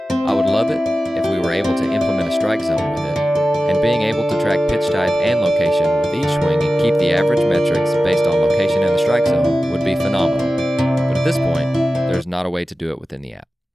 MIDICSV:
0, 0, Header, 1, 2, 480
1, 0, Start_track
1, 0, Tempo, 763359
1, 62, Time_signature, 4, 2, 24, 8
1, 7688, End_track
2, 0, Start_track
2, 0, Title_t, "Steel-string acoustic guitar"
2, 0, Program_c, 0, 25
2, 0, Note_on_c, 0, 67, 49
2, 0, Note_on_c, 0, 72, 48
2, 0, Note_on_c, 0, 76, 58
2, 61, Note_on_c, 0, 60, 76
2, 174, Note_off_c, 0, 72, 0
2, 177, Note_on_c, 0, 64, 53
2, 296, Note_off_c, 0, 76, 0
2, 299, Note_on_c, 0, 74, 61
2, 417, Note_off_c, 0, 64, 0
2, 425, Note_on_c, 0, 64, 47
2, 537, Note_off_c, 0, 74, 0
2, 539, Note_on_c, 0, 74, 55
2, 569, Note_off_c, 0, 67, 0
2, 655, Note_off_c, 0, 64, 0
2, 663, Note_on_c, 0, 64, 56
2, 779, Note_on_c, 0, 67, 57
2, 900, Note_off_c, 0, 74, 0
2, 902, Note_on_c, 0, 74, 62
2, 1024, Note_off_c, 0, 60, 0
2, 1033, Note_on_c, 0, 60, 78
2, 1144, Note_off_c, 0, 64, 0
2, 1151, Note_on_c, 0, 64, 54
2, 1261, Note_off_c, 0, 74, 0
2, 1263, Note_on_c, 0, 74, 65
2, 1381, Note_off_c, 0, 64, 0
2, 1389, Note_on_c, 0, 64, 54
2, 1509, Note_off_c, 0, 74, 0
2, 1511, Note_on_c, 0, 74, 61
2, 1624, Note_off_c, 0, 64, 0
2, 1631, Note_on_c, 0, 64, 55
2, 1748, Note_on_c, 0, 50, 72
2, 1791, Note_off_c, 0, 67, 0
2, 1797, Note_off_c, 0, 64, 0
2, 1798, Note_off_c, 0, 60, 0
2, 1865, Note_off_c, 0, 74, 0
2, 1868, Note_on_c, 0, 74, 65
2, 1983, Note_off_c, 0, 50, 0
2, 1985, Note_on_c, 0, 50, 79
2, 2108, Note_on_c, 0, 69, 57
2, 2225, Note_off_c, 0, 74, 0
2, 2228, Note_on_c, 0, 74, 61
2, 2347, Note_off_c, 0, 69, 0
2, 2355, Note_on_c, 0, 69, 54
2, 2468, Note_off_c, 0, 74, 0
2, 2471, Note_on_c, 0, 74, 57
2, 2585, Note_off_c, 0, 69, 0
2, 2592, Note_on_c, 0, 69, 59
2, 2709, Note_on_c, 0, 65, 60
2, 2829, Note_off_c, 0, 74, 0
2, 2831, Note_on_c, 0, 74, 59
2, 2946, Note_off_c, 0, 50, 0
2, 2948, Note_on_c, 0, 50, 73
2, 3060, Note_off_c, 0, 69, 0
2, 3067, Note_on_c, 0, 69, 52
2, 3189, Note_off_c, 0, 74, 0
2, 3191, Note_on_c, 0, 74, 66
2, 3306, Note_off_c, 0, 69, 0
2, 3313, Note_on_c, 0, 69, 57
2, 3429, Note_off_c, 0, 74, 0
2, 3431, Note_on_c, 0, 74, 65
2, 3550, Note_off_c, 0, 69, 0
2, 3557, Note_on_c, 0, 69, 59
2, 3672, Note_off_c, 0, 65, 0
2, 3674, Note_on_c, 0, 65, 60
2, 3794, Note_off_c, 0, 74, 0
2, 3797, Note_on_c, 0, 74, 64
2, 3913, Note_off_c, 0, 50, 0
2, 3916, Note_on_c, 0, 50, 82
2, 3960, Note_off_c, 0, 69, 0
2, 4033, Note_on_c, 0, 70, 57
2, 4151, Note_off_c, 0, 74, 0
2, 4153, Note_on_c, 0, 74, 62
2, 4263, Note_off_c, 0, 70, 0
2, 4270, Note_on_c, 0, 70, 56
2, 4394, Note_off_c, 0, 74, 0
2, 4396, Note_on_c, 0, 74, 61
2, 4502, Note_off_c, 0, 70, 0
2, 4509, Note_on_c, 0, 70, 59
2, 4631, Note_off_c, 0, 65, 0
2, 4633, Note_on_c, 0, 65, 62
2, 4741, Note_off_c, 0, 74, 0
2, 4744, Note_on_c, 0, 74, 64
2, 4868, Note_off_c, 0, 50, 0
2, 4871, Note_on_c, 0, 50, 79
2, 4985, Note_off_c, 0, 70, 0
2, 4993, Note_on_c, 0, 70, 56
2, 5108, Note_off_c, 0, 74, 0
2, 5110, Note_on_c, 0, 74, 70
2, 5223, Note_off_c, 0, 70, 0
2, 5230, Note_on_c, 0, 70, 59
2, 5342, Note_off_c, 0, 74, 0
2, 5344, Note_on_c, 0, 74, 67
2, 5460, Note_off_c, 0, 70, 0
2, 5467, Note_on_c, 0, 70, 59
2, 5575, Note_off_c, 0, 65, 0
2, 5582, Note_on_c, 0, 65, 59
2, 5695, Note_off_c, 0, 74, 0
2, 5698, Note_on_c, 0, 74, 62
2, 5820, Note_on_c, 0, 48, 84
2, 5872, Note_off_c, 0, 65, 0
2, 5875, Note_off_c, 0, 70, 0
2, 5938, Note_on_c, 0, 64, 63
2, 5957, Note_off_c, 0, 50, 0
2, 5957, Note_off_c, 0, 74, 0
2, 6054, Note_on_c, 0, 74, 63
2, 6159, Note_off_c, 0, 64, 0
2, 6166, Note_on_c, 0, 64, 55
2, 6285, Note_off_c, 0, 74, 0
2, 6288, Note_on_c, 0, 74, 66
2, 6399, Note_off_c, 0, 64, 0
2, 6407, Note_on_c, 0, 64, 60
2, 6534, Note_on_c, 0, 60, 65
2, 6650, Note_off_c, 0, 74, 0
2, 6652, Note_on_c, 0, 74, 60
2, 6774, Note_off_c, 0, 48, 0
2, 6782, Note_on_c, 0, 48, 82
2, 6892, Note_off_c, 0, 64, 0
2, 6899, Note_on_c, 0, 64, 60
2, 7010, Note_off_c, 0, 74, 0
2, 7012, Note_on_c, 0, 74, 70
2, 7129, Note_off_c, 0, 64, 0
2, 7137, Note_on_c, 0, 64, 58
2, 7258, Note_off_c, 0, 74, 0
2, 7261, Note_on_c, 0, 74, 69
2, 7377, Note_off_c, 0, 64, 0
2, 7384, Note_on_c, 0, 64, 60
2, 7511, Note_off_c, 0, 60, 0
2, 7514, Note_on_c, 0, 60, 59
2, 7629, Note_off_c, 0, 74, 0
2, 7631, Note_on_c, 0, 74, 65
2, 7688, Note_off_c, 0, 48, 0
2, 7688, Note_off_c, 0, 60, 0
2, 7688, Note_off_c, 0, 64, 0
2, 7688, Note_off_c, 0, 74, 0
2, 7688, End_track
0, 0, End_of_file